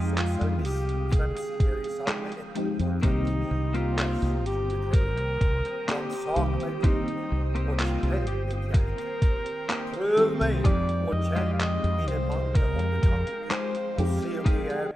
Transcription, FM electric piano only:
0.00 2.55 F3 medium
0.00 2.55 G#3 medium
0.00 2.56 C4 medium
0.00 2.56 D#4 medium
0.00 3.05 G5 medium
2.55 2.97 F3 medium
2.55 2.97 G#3 medium
2.55 2.97 C4 medium
2.55 2.98 D#4 medium
2.55 2.98 G4 loud
3.02 6.30 D#3 medium
3.02 6.30 G3 medium
3.02 6.31 A#3 medium
3.02 6.31 C4 medium
3.02 6.32 G4 medium
6.36 6.78 D#3 medium
6.36 6.78 G3 medium
6.36 6.78 A#3 medium
6.36 6.79 C4 medium
6.36 6.79 G4 medium
6.83 10.11 D#3 medium
6.83 10.11 G3 medium
6.83 10.12 A#3 medium
6.83 10.12 C4 medium
6.83 10.12 G4 medium
10.16 10.59 D#3 medium
10.16 10.59 G3 medium
10.16 10.59 A#3 medium
10.16 10.59 C4 medium
10.16 10.60 G4 medium
10.63 13.92 F3 medium
10.63 13.92 G#3 medium
10.63 13.93 C4 medium
10.63 13.93 D#4 medium
10.63 13.93 G4 medium
13.98 14.40 F3 medium
13.98 14.40 G#3 medium
13.98 14.40 C4 medium
13.98 14.40 D#4 medium
13.98 14.41 G4 loud
14.44 14.91 F3 medium
14.44 14.91 G#3 medium
14.44 14.91 C4 medium
14.44 14.91 D#4 medium
14.44 14.91 G5 medium

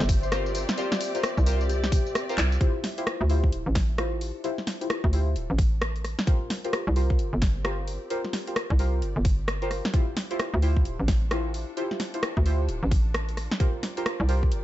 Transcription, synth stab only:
0.00 0.30 F4 medium
0.00 0.30 G4 medium
0.00 0.30 A#4 medium
0.00 0.30 C5 loud
0.32 0.75 F4 medium
0.32 0.75 G4 medium
0.32 0.75 A#4 medium
0.32 0.75 C5 medium
0.77 0.88 F4 loud
0.77 0.88 G4 medium
0.77 0.88 A#4 medium
0.77 0.88 C5 loud
1.15 1.25 F4 medium
1.15 1.25 G4 medium
1.15 1.25 A#4 medium
1.15 1.25 C5 medium
1.46 1.62 F4 loud
1.46 1.62 G4 medium
1.46 1.62 A#4 medium
1.46 1.62 C5 loud
2.29 2.35 F4 loud
2.29 2.35 G4 loud
2.29 2.35 A#4 medium
2.29 2.35 C5 loud
2.61 2.71 E4 medium
2.61 2.71 F4 medium
2.61 2.71 G4 medium
2.61 2.71 C5 loud
2.98 3.04 E4 medium
2.98 3.04 F4 medium
2.98 3.04 G4 medium
2.98 3.04 C5 loud
3.29 3.96 E4 medium
3.29 3.96 F4 medium
3.29 3.96 G4 medium
3.29 3.96 C5 loud
3.98 4.42 E4 medium
3.98 4.42 F4 medium
3.98 4.42 G4 medium
3.98 4.42 C5 medium
4.44 4.54 E4 loud
4.44 4.54 F4 medium
4.44 4.54 G4 medium
4.44 4.54 C5 loud
4.81 4.92 E4 medium
4.81 4.92 F4 medium
4.81 4.92 G4 medium
4.81 4.92 C5 medium
5.13 5.28 E4 medium
5.13 5.28 F4 medium
5.13 5.28 G4 medium
5.13 5.28 C5 loud
6.27 6.37 F4 medium
6.27 6.37 G4 medium
6.27 6.37 A#4 medium
6.27 6.37 C5 medium
6.64 6.71 F4 medium
6.64 6.71 G4 medium
6.64 6.71 A#4 medium
6.64 6.71 C5 loud
6.96 7.63 F4 medium
6.96 7.63 G4 medium
6.96 7.63 A#4 medium
6.96 7.63 C5 loud
7.64 8.08 F4 medium
7.64 8.08 G4 medium
7.64 8.08 A#4 medium
7.64 8.08 C5 medium
8.10 8.21 F4 loud
8.10 8.21 G4 medium
8.10 8.21 A#4 medium
8.10 8.21 C5 loud
8.47 8.58 F4 medium
8.47 8.58 G4 medium
8.47 8.58 A#4 medium
8.47 8.58 C5 medium
8.79 8.95 F4 loud
8.79 8.95 G4 medium
8.79 8.95 A#4 medium
8.79 8.95 C5 loud
9.62 9.68 F4 loud
9.62 9.68 G4 medium
9.62 9.68 A#4 medium
9.62 9.68 C5 loud
9.94 10.04 E4 medium
9.94 10.04 F4 medium
9.94 10.04 G4 medium
9.94 10.04 C5 medium
10.31 10.37 E4 medium
10.31 10.37 F4 medium
10.31 10.37 G4 medium
10.31 10.37 C5 loud
10.62 11.29 E4 medium
10.62 11.29 F4 medium
10.62 11.29 G4 medium
10.62 11.29 C5 loud
11.31 11.75 E4 medium
11.31 11.75 F4 medium
11.31 11.75 G4 medium
11.31 11.75 C5 medium
11.77 11.87 E4 loud
11.77 11.87 F4 medium
11.77 11.87 G4 medium
11.77 11.87 C5 loud
12.14 12.25 E4 medium
12.14 12.25 F4 medium
12.14 12.25 G4 medium
12.14 12.25 C5 medium
12.46 12.61 E4 medium
12.46 12.61 F4 medium
12.46 12.61 G4 medium
12.46 12.61 C5 loud
13.60 13.70 F4 medium
13.60 13.70 G4 medium
13.60 13.70 A#4 medium
13.60 13.70 C5 medium
13.97 14.03 F4 medium
13.97 14.03 G4 medium
13.97 14.03 A#4 medium
13.97 14.03 C5 loud
14.29 14.63 F4 medium
14.29 14.63 G4 medium
14.29 14.63 A#4 medium
14.29 14.63 C5 loud

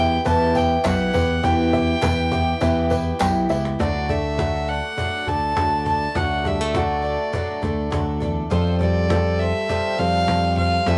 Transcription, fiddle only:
0.00 0.22 G5 loud
0.28 0.58 A5 medium
0.57 0.85 G5 medium
0.87 1.47 F#5 medium
1.45 3.21 G5 medium
3.80 4.12 D5 medium
4.10 4.71 E5 medium
4.69 5.30 F#5 medium
5.28 5.87 A5 medium
5.88 6.18 A5 medium
6.17 6.49 F#5 medium
6.47 6.78 E5 medium
6.77 7.94 D5 medium
8.52 8.79 C5 medium
8.81 9.41 D5 medium
9.40 10.00 E5 medium
9.99 10.57 F5 loud
10.57 10.90 F5 medium
10.88 10.98 E5 medium

